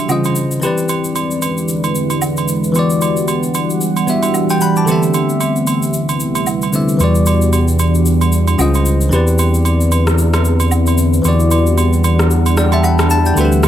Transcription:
Already playing: tine electric piano E3 D4 F#4 G4 E5
0.08 tine electric piano C#3 C#4 F4 C5 D#5, ambient pad G#3, low woodblock, shaker
0.24 high agogo, shaker
0.36 shaker
0.51 shaker
0.60 ambient pad E2 D3 E4 B4, tine electric piano E3 C4 G4, high agogo, shaker
0.65 tine electric piano B4 D5
0.78 shaker
0.89 high agogo, shaker
1.04 shaker
1.16 high agogo, shaker
1.31 shaker
1.42 high agogo, shaker
1.58 shaker
1.68 shaker
1.84 high agogo, shaker
1.95 shaker
2.10 high agogo, shaker
2.22 low woodblock, shaker
2.37 high agogo, shaker
2.48 shaker
2.64 shaker
2.72 tine electric piano E3 B3 F#4, ambient pad E3 G3 D4 F#5, high agogo, shaker
2.77 tine electric piano G4 D5
2.90 shaker
3.01 high agogo, shaker
3.17 shaker
3.28 high agogo, shaker
3.43 shaker
3.54 high agogo, shaker
3.70 shaker
3.81 shaker
3.97 high agogo, shaker
4.06 tine electric piano E3 B3 F#4 G4 E5, shaker
4.23 high agogo, shaker
4.34 low woodblock, shaker
4.50 tine electric piano D5 G5, high agogo, shaker
4.61 tine electric piano F#5 B5, shaker
4.76 tine electric piano A5 D6, shaker
4.85 ambient pad D2 C3 G3 E4 B4, tine electric piano D3 A3 B3 C4, high agogo, shaker
4.90 tine electric piano G4 E5
5.03 shaker
5.14 high agogo, shaker
5.29 shaker
5.41 high agogo, shaker
5.56 shaker
5.67 high agogo, shaker
5.83 shaker
5.94 shaker
6.09 high agogo, shaker
6.20 shaker
6.35 high agogo, shaker
6.47 low woodblock, shaker
6.62 high agogo, shaker
6.72 tine electric piano D3 A3 B3 C4 G4 E5, shaker
6.89 shaker
6.97 sub bass E2, tine electric piano E3 B3 F#4, ambient pad E3 D4 F#5, high agogo, shaker
7.02 tine electric piano G4 D5
7.15 shaker
7.26 high agogo, shaker
7.42 shaker
7.53 high agogo, shaker
7.68 shaker
7.79 high agogo, shaker
7.95 shaker
8.06 shaker
8.21 high agogo, shaker
8.33 shaker
8.48 high agogo, shaker
8.58 sub bass C#2, tine electric piano C#3 C#4 F4 C5 D#5, low woodblock, shaker
8.74 high agogo, shaker
8.86 shaker
9.01 shaker
9.09 sub bass E2, ambient pad D3 C4 E4 B4, tine electric piano E3 C4 G4, high agogo, shaker
9.14 tine electric piano B4 D5
9.27 shaker
9.39 high agogo, shaker
9.54 shaker
9.65 high agogo, shaker
9.81 shaker
9.92 high agogo, shaker
10.07 cross-stick, shaker
10.18 shaker
10.34 cross-stick, high agogo, shaker
10.45 shaker
10.60 high agogo, shaker
10.71 low woodblock, shaker
10.87 high agogo, shaker
10.98 shaker
11.13 shaker
11.22 sub bass E2, tine electric piano E3 B3 F#4, ambient pad E3 G3 D4 F#5, high agogo, shaker
11.27 tine electric piano G4 D5
11.40 shaker
11.51 high agogo, shaker
11.67 shaker
11.78 high agogo, shaker
11.93 shaker
12.04 high agogo, shaker
12.19 cross-stick, shaker
12.31 shaker
12.46 high agogo, shaker
12.57 tine electric piano D5 G5, cross-stick, shaker
12.72 tine electric piano E5 A5, high agogo, shaker
12.83 tine electric piano F#5 B5, low woodblock, shaker
12.99 cross-stick, high agogo, shaker
13.10 tine electric piano E5 A5, shaker
13.26 tine electric piano D5 G5, shaker
13.34 sub bass D2, ambient pad C3 E4 B4, tine electric piano D3 A3 C4, high agogo, shaker
13.38 tine electric piano F#4 B4 E5
13.44 tine electric piano G4
13.52 shaker
13.63 cross-stick, high agogo, shaker

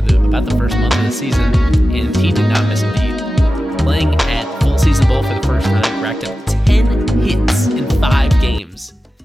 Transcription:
Already playing: fm bass G#1
0.08 analog polysynth F#3 G#3 A#3 B3 D#4, kick, closed hi-hat
0.50 fm bass G#1, closed hi-hat
0.71 fm bass G#1, lead electric guitar F#4, closed hi-hat
0.91 fm bass G#2, lead electric guitar F#4, clap, closed hi-hat
1.13 closed hi-hat
1.32 fm bass F#1, lead electric guitar C#4, kick, closed hi-hat
1.53 fm bass C#2, lead electric guitar C#4, kick, closed hi-hat
1.73 kick, closed hi-hat
2.13 fm bass F#2, analog polysynth F#3 G#3 A#3 B3 D#4, closed hi-hat
2.36 fm bass G#2, lead electric guitar D#4, closed hi-hat
2.56 clap, closed hi-hat
2.78 closed hi-hat
2.97 kick, closed hi-hat
3.18 closed hi-hat
3.37 analog polysynth G3 C#4 D#4 E4 A#4, kick, closed hi-hat
3.79 fm bass D#2, closed hi-hat
4.00 fm bass D#2, closed hi-hat
4.19 fm bass D#1, clap, closed hi-hat
4.42 closed hi-hat
4.61 fm bass C#2, kick, closed hi-hat
4.83 fm bass G2, lead electric guitar D#4, kick, closed hi-hat
5.01 lead electric guitar G4, kick, closed hi-hat
5.23 lead electric guitar G4
5.43 fm bass C#2, analog polysynth G3 C#4 D#4 E4 A#4, closed hi-hat
5.65 fm bass G2, lead electric guitar G4, clap, closed hi-hat
5.84 lead electric guitar G4, clap, closed hi-hat
6.25 closed hi-hat
6.47 fm bass G#1, closed hi-hat
6.65 analog polysynth F#3 G#3 A#3 B3 D#4, kick, closed hi-hat
7.08 fm bass G#1, closed hi-hat
7.29 fm bass G#1, closed hi-hat
7.49 fm bass G#2, clap, closed hi-hat
7.71 closed hi-hat
7.90 fm bass F#1, kick, closed hi-hat
8.12 fm bass C#2, lead electric guitar D#4, kick, closed hi-hat
8.31 lead electric guitar D#4, kick, closed hi-hat

